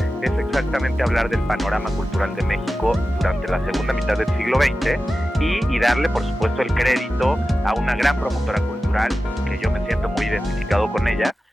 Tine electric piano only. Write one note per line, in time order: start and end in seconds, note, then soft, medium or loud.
0.00 0.18 G#3 medium
0.00 0.18 B3 medium
0.00 0.18 F4 medium
0.00 0.18 A#4 medium
0.26 0.53 G#3 medium
0.26 0.53 B3 medium
0.26 0.53 F4 medium
0.26 0.53 A#4 medium
0.67 0.94 G#3 medium
0.67 0.94 B3 medium
0.67 0.94 F4 medium
0.67 0.94 A#4 medium
1.06 1.25 F#3 medium
1.06 1.25 A#3 medium
1.06 1.25 F4 medium
1.06 1.25 G#4 medium
1.33 1.60 F#3 medium
1.33 1.60 A#3 medium
1.33 1.60 F4 medium
1.33 1.60 G#4 loud
1.74 2.01 F#3 loud
1.74 2.01 A#3 medium
1.74 2.01 F4 medium
1.74 2.01 G#4 medium
2.13 2.32 F#3 medium
2.13 2.32 A#3 medium
2.13 2.32 F4 medium
2.13 2.32 A#4 medium
2.41 2.68 F#3 loud
2.41 2.68 A#3 medium
2.41 2.68 F4 medium
2.41 2.68 G#4 medium
2.81 3.08 F#3 medium
2.81 3.09 A#3 medium
2.81 3.09 F4 medium
2.81 3.09 A#4 medium
3.21 3.39 F#3 medium
3.21 3.39 A#3 medium
3.21 3.40 F4 medium
3.21 3.40 G#4 medium
3.47 3.74 F#3 medium
3.47 3.75 A#3 medium
3.47 3.75 F4 medium
3.47 3.75 G#4 medium
3.88 4.15 F#3 medium
3.88 4.16 A#3 medium
3.88 4.16 F4 medium
3.88 4.16 A#4 medium
4.28 4.46 F#3 medium
4.28 4.46 A#3 medium
4.28 4.47 F4 medium
4.28 4.47 G#4 loud
4.55 4.82 F#3 loud
4.55 4.82 A#3 medium
4.55 4.82 F4 medium
4.55 4.82 A#4 loud
4.95 5.23 F#3 medium
4.95 5.23 A#3 medium
4.95 5.23 F4 medium
4.95 5.23 G#4 medium
5.35 5.54 G#3 medium
5.35 5.54 B3 medium
5.35 5.54 F4 medium
5.35 5.54 A#4 medium
5.62 5.89 G#3 medium
5.62 5.89 B3 medium
5.62 5.89 F4 medium
5.62 5.89 A#4 medium
6.03 6.30 G#3 medium
6.03 6.30 B3 medium
6.03 6.30 F4 medium
6.03 6.30 B4 medium
6.43 6.61 G#3 medium
6.43 6.61 B3 medium
6.43 6.61 F4 medium
6.43 6.62 A#4 loud
6.69 6.96 G#3 medium
6.69 6.96 B3 medium
6.69 6.96 F4 medium
6.69 6.96 A#4 loud
7.10 7.37 G#3 medium
7.10 7.37 B3 medium
7.10 7.37 F4 medium
7.10 7.37 B4 medium
7.49 7.68 G#3 medium
7.49 7.68 B3 medium
7.49 7.68 F4 medium
7.49 7.68 C#5 medium
7.76 8.03 G#3 medium
7.76 8.03 B3 medium
7.76 8.03 F4 medium
7.76 8.03 A#4 medium
8.17 8.44 G#3 medium
8.17 8.44 B3 medium
8.17 8.44 F4 medium
8.17 8.44 A#4 medium
8.56 8.75 G#3 medium
8.56 8.75 B3 medium
8.56 8.75 F4 medium
8.56 8.75 A#4 medium
8.84 9.10 G#3 medium
8.84 9.11 B3 medium
8.84 9.11 F4 medium
8.84 9.11 A#4 medium
9.24 9.51 G#3 medium
9.24 9.52 B3 medium
9.24 9.52 F4 medium
9.24 9.52 A#4 loud
9.64 9.82 F#3 medium
9.64 9.82 A#3 medium
9.64 9.83 F4 medium
9.64 9.83 G#4 medium
9.90 10.17 F#3 medium
9.90 10.18 A#3 medium
9.90 10.18 F4 medium
9.90 10.18 G#4 medium
10.31 10.58 F#3 medium
10.31 10.59 A#3 medium
10.31 10.59 F4 medium
10.31 10.59 A#4 medium
10.71 10.89 F#3 medium
10.71 10.89 A#3 medium
10.71 10.90 F4 medium
10.71 10.90 G#4 medium
10.97 11.25 F#3 medium
10.97 11.25 A#3 medium
10.97 11.25 F4 medium
10.97 11.25 G#4 medium